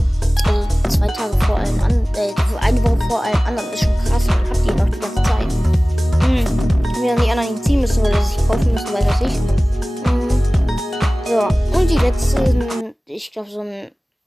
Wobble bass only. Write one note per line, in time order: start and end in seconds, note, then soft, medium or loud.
0.85 1.06 D#1 loud
1.57 1.78 D#1 loud
2.86 3.08 D#1 loud
4.69 4.90 D#1 medium
5.41 5.62 D#1 loud
6.46 6.69 D#1 medium
6.70 6.93 D#1 loud
8.53 8.74 D#1 medium
9.25 9.46 D#1 loud
10.54 10.77 D#1 loud
12.37 12.58 D#1 loud